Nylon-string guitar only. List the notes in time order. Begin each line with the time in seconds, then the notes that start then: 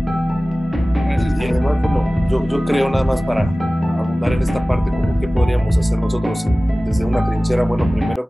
0.07 G5
0.30 A5
0.96 G5
1.39 A5
1.61 G5
1.83 G5
2.06 E5
2.72 G5
3.16 E5
3.60 G5
3.82 A5
4.49 G5
4.93 E5
5.36 F#5
5.59 E5
6.25 F#5
6.69 E5
7.13 G5
7.35 A5
8.01 G5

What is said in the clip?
Y además, yo, yo creo nada más para abundar en esta parte, como qué podríamos hacer nosotros desde una trinchera. Bueno, primero